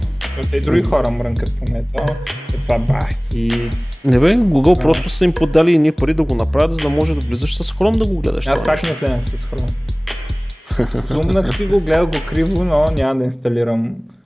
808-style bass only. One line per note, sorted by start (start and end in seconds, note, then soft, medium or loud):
0.02 0.24 F#1 loud
0.23 0.42 C#2 loud
0.43 0.76 C#2 loud
0.75 0.84 C#3 loud
0.84 1.27 F#1 loud
1.25 1.36 F#2 loud
1.36 1.45 F#1 loud
1.46 1.66 F#1 loud
1.67 2.30 F#1 loud
2.28 2.48 C#3 loud
2.49 2.69 F#1 loud
2.69 3.00 E1 loud
3.01 3.10 E1 loud
3.10 3.30 E1 loud
3.31 3.70 E1 loud
3.72 3.92 E1 loud
4.13 4.56 E1 loud
4.54 4.65 D1 loud
4.65 4.74 E1 loud
4.75 4.95 E1 loud
4.95 5.35 E1 loud
5.36 5.56 D1 loud
5.98 6.28 F#1 loud
6.30 6.39 F#1 loud
6.39 6.59 C#2 loud
6.60 6.82 F#1 loud
6.80 7.00 C#2 loud
7.01 7.34 C#2 loud
7.32 7.41 C#3 loud
7.42 7.84 F#1 loud
7.83 7.93 F#2 loud
7.94 8.03 F#1 loud
8.04 8.23 F#1 loud
8.24 8.87 F#1 loud
8.86 9.05 C#3 loud
9.06 9.26 F#1 loud
9.27 9.57 E1 loud
9.58 9.68 E1 loud
9.68 9.88 E1 loud
9.88 10.28 E1 loud
10.30 10.49 E1 loud
10.71 11.13 E1 loud
11.12 11.22 D1 loud
11.23 11.32 E1 loud
11.32 11.52 E1 loud
11.53 11.92 E1 loud
11.94 12.33 D1 loud
12.35 12.55 E1 loud
12.56 12.86 F#1 loud
12.87 12.96 F#1 loud
12.97 13.03 C#2 loud